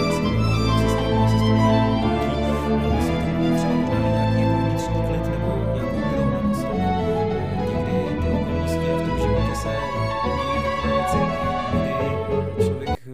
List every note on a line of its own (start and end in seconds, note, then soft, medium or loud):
0.00 0.17 E1 medium
0.00 0.16 E2 medium
0.00 0.26 G#3 medium
0.00 0.26 D4 medium
0.00 0.26 E4 medium
0.00 0.26 B4 medium
0.00 0.11 D6 medium
0.11 0.17 B5 medium
0.25 1.04 A1 medium
0.25 1.03 A2 medium
0.25 0.31 C6 medium
0.40 0.55 E6 medium
0.54 1.41 A3 medium
0.54 1.42 C4 medium
0.54 1.42 E4 medium
0.54 1.42 A4 medium
0.54 0.69 D6 medium
0.69 0.84 C6 medium
0.83 0.98 B5 medium
0.98 1.14 G5 medium
1.13 1.92 A1 medium
1.13 1.92 A2 medium
1.13 1.28 A5 medium
1.28 1.43 B5 medium
1.41 2.01 A3 medium
1.41 2.02 C4 medium
1.41 2.02 E4 medium
1.41 2.02 A4 medium
1.41 1.48 C6 loud
1.57 1.72 B5 loud
1.71 1.87 A5 medium
1.87 2.02 G5 medium
2.02 2.82 D2 medium
2.02 2.83 D2 medium
2.02 2.32 A3 medium
2.02 2.31 D4 medium
2.02 2.32 F4 medium
2.02 2.32 A4 medium
2.02 2.18 F5 medium
2.18 2.33 E5 medium
2.32 2.93 A3 medium
2.32 2.92 D4 medium
2.32 2.93 F4 medium
2.32 2.93 A4 medium
2.32 2.47 D5 medium
2.49 2.64 C5 medium
2.63 2.78 D5 medium
2.79 2.94 F5 medium
2.93 3.77 E1 medium
2.93 3.77 E2 medium
2.93 3.24 E3 medium
2.93 3.24 B3 medium
2.93 3.23 E4 soft
2.93 3.23 D5 medium
2.93 3.09 G#5 medium
3.09 3.25 F5 medium
3.23 3.88 E3 soft
3.23 3.88 B3 medium
3.23 3.87 E4 soft
3.23 3.87 D5 soft
3.23 3.30 E5 medium
3.39 3.56 F5 medium
3.55 3.71 G#5 medium
3.72 3.88 B5 medium
3.86 4.73 A1 medium
3.86 4.73 A2 medium
3.86 4.20 E3 soft
3.86 4.20 C4 soft
3.86 4.20 E4 medium
3.86 4.20 C5 medium
3.86 5.44 A5 medium
4.21 4.77 E3 soft
4.21 4.77 C4 soft
4.21 5.15 E4 soft
4.21 5.15 C5 medium
4.84 5.69 A1 medium
4.84 5.69 A2 medium
4.84 5.14 E3 medium
5.16 5.48 F3 medium
5.16 5.80 E4 soft
5.16 5.80 C5 soft
5.48 5.80 G3 medium
5.79 5.95 E1 medium
5.79 5.95 E2 medium
5.79 5.87 E4 medium
5.79 6.67 C#5 medium
5.79 5.94 E5 medium
5.95 6.11 D2 soft
5.95 6.11 D4 soft
5.95 6.11 D5 medium
6.09 6.26 C#2 soft
6.09 6.26 C#4 soft
6.09 6.25 C#5 medium
6.26 6.41 B2 medium
6.26 6.41 B3 soft
6.26 6.41 B4 soft
6.41 6.47 C#2 medium
6.41 6.48 C#2 medium
6.41 6.47 C#4 soft
6.41 6.56 C#5 medium
6.56 6.62 E2 soft
6.56 6.71 E4 medium
6.56 6.63 E5 medium
6.70 6.99 F#1 medium
6.70 7.00 F#2 soft
6.70 7.00 F#4 medium
6.70 7.59 A4 medium
6.70 7.00 F#5 medium
7.00 7.15 E1 soft
7.00 7.15 E2 soft
7.00 7.15 E4 soft
7.00 7.15 E5 medium
7.15 7.21 G#2 medium
7.15 7.30 G#4 medium
7.15 7.21 G#5 medium
7.29 7.59 F#1 medium
7.29 7.58 F#2 medium
7.29 7.60 F#4 medium
7.29 7.37 F#5 medium
7.59 7.74 G#1 medium
7.59 7.74 G#2 medium
7.59 7.74 G#4 medium
7.59 8.46 B4 medium
7.59 7.65 G#5 medium
7.74 7.80 E2 medium
7.74 7.89 E4 medium
7.74 7.80 E5 medium
7.86 7.95 F#1 medium
7.86 7.95 F#2 medium
7.86 8.02 F#4 medium
7.86 7.96 F#5 medium
8.02 8.19 D2 medium
8.02 8.18 D4 medium
8.02 8.11 D5 medium
8.17 8.33 E1 medium
8.17 8.33 E2 medium
8.17 8.23 E4 medium
8.17 8.33 E5 medium
8.32 8.48 D2 medium
8.32 8.38 D4 soft
8.32 8.48 D5 medium
8.46 9.07 E1 medium
8.46 9.07 E2 medium
8.46 9.05 E4 medium
8.46 9.35 B4 medium
8.46 9.06 E5 medium
9.06 9.22 B1 medium
9.06 9.22 B2 medium
9.06 9.21 B4 medium
9.06 9.22 B5 medium
9.21 9.36 G#2 medium
9.21 9.36 G#4 medium
9.21 9.37 G#5 medium
9.36 9.45 A1 medium
9.36 9.45 A2 medium
9.36 9.44 E4 medium
9.36 9.44 C#5 medium
9.36 12.00 C#5 medium
9.36 9.51 A5 medium
9.52 9.58 G#5 medium
9.65 9.74 A1 medium
9.65 9.74 A2 soft
9.65 9.73 E4 medium
9.65 9.74 C#5 soft
9.65 9.81 A5 medium
9.81 9.96 B5 medium
9.95 10.04 A1 medium
9.95 10.03 A2 medium
9.95 10.03 E4 soft
9.95 10.04 C#5 soft
9.95 10.10 C#6 medium
10.10 10.25 A5 medium
10.23 10.32 D2 medium
10.23 10.33 D2 soft
10.23 10.32 F#4 medium
10.23 10.31 B4 medium
10.23 10.39 B5 medium
10.39 10.54 D6 medium
10.53 10.62 D2 soft
10.53 10.62 F#4 soft
10.53 10.62 B4 soft
10.53 10.68 C#6 medium
10.67 10.82 B5 medium
10.82 10.91 D2 medium
10.82 10.91 F#4 medium
10.82 10.91 B4 medium
10.82 10.97 A5 medium
10.97 11.12 F#5 medium
11.11 11.21 E1 medium
11.11 11.21 E2 medium
11.11 11.20 G#4 medium
11.11 11.20 D5 medium
11.11 11.27 G#5 medium
11.27 11.42 E5 medium
11.41 11.50 E1 medium
11.41 11.51 E2 medium
11.41 11.49 G#4 medium
11.41 11.49 D5 medium
11.41 11.56 F#5 medium
11.57 11.71 D5 medium
11.70 11.80 E1 medium
11.70 11.80 E2 medium
11.70 11.79 G#4 soft
11.70 11.79 D5 medium
11.70 12.00 E5 medium
11.99 12.09 F#1 medium
11.99 12.08 F#2 medium
11.99 12.29 A4 medium
11.99 12.08 A4 medium
11.99 12.08 C#5 medium
12.29 12.38 F#1 medium
12.29 12.37 F#2 medium
12.29 12.37 G#4 medium
12.29 12.39 A4 medium
12.29 12.39 C#5 medium
12.58 12.66 F#1 medium
12.58 12.67 F#2 medium
12.58 12.66 A4 medium
12.58 12.67 A4 medium
12.58 12.67 C#5 medium
12.87 12.95 D2 medium
12.87 12.95 B4 medium
12.87 12.93 F#5 loud